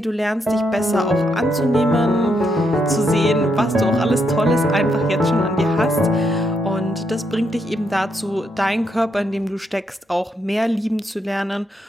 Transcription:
0.46 A3 E5
0.78 G#3
0.93 F#3
1.10 E3 C#5
1.42 D3 B4
1.58 C#3
1.74 D3 A4
1.91 E3
2.07 F#3
2.24 G#3
2.40 F#3 G#4
2.57 E3
2.73 D3 F#4
2.90 C#3
3.07 E3 A4
3.24 D3
3.41 C#3
3.58 B2
3.75 A2 C#5
3.93 B2
4.10 C#3
4.28 D3
4.46 E3 B4
4.64 D3
4.83 C#3
5.01 D3
5.20 E3 A4
5.39 F#3
5.58 E3 G#4
5.78 D3
5.97 A2 E3 A3 C#5

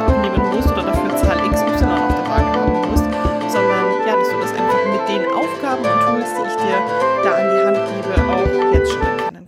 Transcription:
Already playing: A3 B3 D4 E4
0.07 G2 D3 C4 D4, bodhran
0.21 C4, bodhran
0.35 B3 B4, bodhran
0.44 D3 C4 D4
0.51 G2 D3 C4 D4, bodhran
0.59 D4, bodhran
0.64 D4, bodhran
0.80 G2 D3 C4 D4 E4
0.93 G2 D3 C4 D4 F4, bodhran
1.08 G2 D3 C4 E4 F4, bodhran
1.12 D4
1.22 A2 F3 A3 D4, bodhran
1.39 E4, bodhran
1.51 D4, bodhran
1.60 F3 A3 D4
1.67 A2 F3 A3 D4, bodhran
1.75 bodhran
1.79 B3 B4, bodhran
1.97 A2 F3 A3 D4, bodhran
2.10 A2 F3 A3 D4, bodhran
2.25 A2 F3 A3 D4, bodhran
2.37 A2 F3 A3 D4, bodhran
2.54 B3 B4, bodhran
2.67 B3, bodhran
2.74 F3 A3 D4
2.83 A2 F3 A3 C4 D4, bodhran
2.89 bodhran
2.96 D4, bodhran
3.11 A2 F3 A3 D4, bodhran
3.24 A2 F3 A3 D4, bodhran
3.41 A2 F3 A3 D4, bodhran
3.52 A2 G3 B3 D4 B4
3.69 D5
3.76 G3 B3 D4
3.82 B4
3.91 G3 B3 D4
3.98 A4
4.11 B4
4.28 A2 G3 B3 D4
4.38 A2 A4
4.42 G3 B3 D4 A4
4.54 A2 G3 B3 A4
4.59 D4
4.69 G2 E3 C4 E4 B4
4.85 C5
4.92 E3 C4 E4
4.98 A4
5.06 E3 C4 E4
5.13 B4
5.27 C5
5.42 G2 E3 C4 E4 C5
5.54 G2 E3 C4 E4
5.69 G2 E3 C4 E4
5.83 A2 D3 A3 F4 D5
6.06 D3 A3 F4
6.12 A4
6.21 D3 A3 F4
6.35 B4
6.41 A4
6.58 A2 D3 A3 F4
6.70 A2 D3 A3 F4 B4
6.86 A2 D3 A3 F4 B4
6.99 A2 E3 C4 G4 C5
7.15 D5
7.23 E3 C4 G4 E5
7.28 E5
7.36 E3 C4 G4
7.74 A2 E3 C4 G4
7.86 A2 E3 C4 G4
8.03 A2 E3 C4 G4
8.12 B4 C5
8.16 A2 D3 B3 G4 B4, bodhran
8.30 D5, bodhran
8.38 D3 B3 G4 C5
8.44 B4, bodhran
8.53 D3 B3 G4
8.59 A4, bodhran
8.72 B4, bodhran
8.90 A2 D3 B3 G4, bodhran
9.00 A2 D3 B3 A4, bodhran
9.05 G4
9.18 A2 D3 B3 G4, bodhran

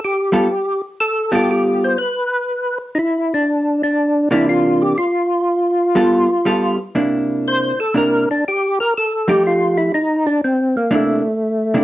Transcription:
0.05 G4
0.32 G3 B3 F4 A4
1.00 A4
1.32 G3 B3 F4 G4 A4
1.51 G4
1.84 C5
1.98 B4
2.95 D#4 E4
3.34 D4
3.83 D4
4.31 C3 E3 A#3 D4 E4
4.49 F4
4.82 G4
4.98 F4
5.95 G3 B3 F4 A4
6.45 G3 B3 F4 A4
6.95 C3 A#3 D4 E4
7.48 C5
7.80 A4
7.94 C3 A#3 D4 E4 A#4
8.31 D4
8.48 G4
8.80 A#4
8.98 A4
9.28 F3 A3 D#4 G4
9.47 F4
9.78 E4
9.94 D#4
10.27 D4
10.44 C4
10.77 A#3
10.91 C3 A#3 D4 E4
10.95 A3
11.74 C3 A#3 D4 E4

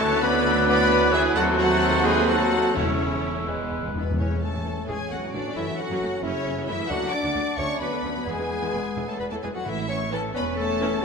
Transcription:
Already playing: E4
0.00 D2 F#3 A3 B3 D4 A4 B4 C#5 A5 F#6
0.21 B3 B4 D5 B5
0.66 B3 B4 D5 B5
1.12 E3 E4 G#4 E5
1.34 D#2 F#3 A3 C4 F#4 A4 C5 F#5
1.58 F#3 F#4 A4 F#5
2.04 G#3 G#4 B4 G#5
2.27 F#3 F#4 A4 F#5
2.74 E1 E2 C#3 A3 C#4 E4 C#5 E6
3.48 E2 G#3 B3 B4
3.56 E2
3.64 E2
3.71 E2
3.79 E2
3.88 E2
3.95 E2 B2 B3 D4 B4
4.03 E2
4.11 E2
4.18 A1 A2 C#3 E3 C#4 E4 C#5
4.31 A2 E3 A3
4.42 A3 A4 C#5 A5
4.54 A2 C#3 E3
4.65 A1 A2 E3 A3
4.88 A1 A2 C#3 E3 G#3 G#4 B4 G#5
5.10 A1 A2 F#3 A3 C#4 F#4 A4 F#5
5.22 A2 C#3 E3
5.33 A1 A2 D3 E3 A3 D4 F#4 D5
5.45 A2 A3 C#4
5.56 F#1 F#2 E3 F#3 E4 A4 E5
5.68 F#2 F#3 A3
5.78 F#3 F#4 A4 F#5
5.90 F#2 E3 F#3
6.01 F#1 F#2 F#3 A3
6.22 F#1 F#2 C#3 E3 F#3 C#4 E4 C#5
6.45 F#1 F#2 A3 C#4
6.57 F#2 E3 F#3
6.67 F#1 F#2 E3 F#3 A3 E4 G#4 E5
6.79 F#2 A3 C#4
6.88 D2 D3 F#3 D4 F#4 B4 F#5
7.01 D2 D3 F#3
7.11 D4 D5 F#5 D6
7.24 D2 D3
7.35 D2 D3 F#3
7.57 D2 D3 C#4 C#5 E5 C#6
7.79 D2 F#3 B3 B4 D5 B5
7.92 D2 D3
8.03 D2 D3 F#3
8.15 D2 F#3 B3
8.25 E1 E2 E3 G#3 B3 G#4 B4 G#5
8.38 E2 E3 G#3
8.61 E2 E3
8.73 E1 E2 E3 G#3
8.96 E1 E2 E3
9.06 A3 A4 C#5 A5
9.18 E1 E2 E3 B3 B4 D5 B5
9.29 E2 E3 A3 A4 C#5 A5
9.42 E1 E2 E3 G#3 G#4 B4 G#5
9.54 E2 E3 F#3 B3 F#4 A4 F#5
9.64 A1 A2 E3 E4 A4 E5
9.87 C#4 C#5 E5 C#6
10.10 E3 A3 C#4 A4 C#5 A5
10.33 E1 E2 B3 C#4 B4 D5 B5
10.57 A3 A4 C#5 A5
10.80 E3 C#4

